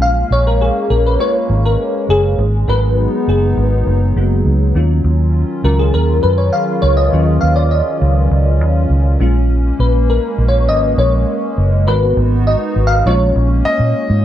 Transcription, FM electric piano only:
Already playing: G#3 C#4 F4
0.02 F5
0.32 C#5
0.47 A#4
0.61 G#4
0.90 A#4
1.06 B4
1.19 G#3 C#4 F4 C#5
1.65 A#4
2.10 G#4
2.68 B3 F#4 A#4 B4
3.29 G#4
4.16 A#3 B3 F#4
4.75 F#3 C#4 F4
5.64 F#3 C#4 F4 A#4
5.79 G#4
5.94 A#4
6.23 B4
6.38 C#5
6.53 F5
6.82 C#5
6.97 D#5
7.13 F#3 C#4 F4
7.41 F5
7.56 D5
7.71 D#5
9.20 G#3 C#4 F4
9.80 B4
10.10 A#4
10.48 C#5
10.69 D#5
10.98 C#5
11.87 B3 F#4 A#4 B4
12.47 D#5
12.87 F5
13.06 G#3 C#4 F4 C#5

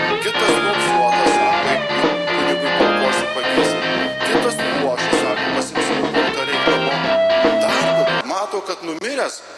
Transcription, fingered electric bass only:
0.09 A#1
0.35 A#1
0.48 D2
0.74 D2
0.86 F2
1.25 G2
1.63 D2
1.89 D2
2.02 F2
2.27 F2
2.41 F2
2.66 F2
2.79 G#2
3.18 F1
3.43 F1
3.56 A1
3.82 A1
3.95 C2
4.33 D2
4.72 A1
4.99 A1
5.11 C2
5.37 C2
5.50 C2
5.75 C2
5.89 D2
6.27 C2
6.52 C2
6.65 E2
6.91 E2
7.04 G2
7.43 A2
7.81 E2
8.07 E2

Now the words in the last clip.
kitas ropsuotas sako, kunigui paukosi pagysi, kitas luošas sako, pasim savo gultą reik namo. Dar daugiau mato, kad numiręs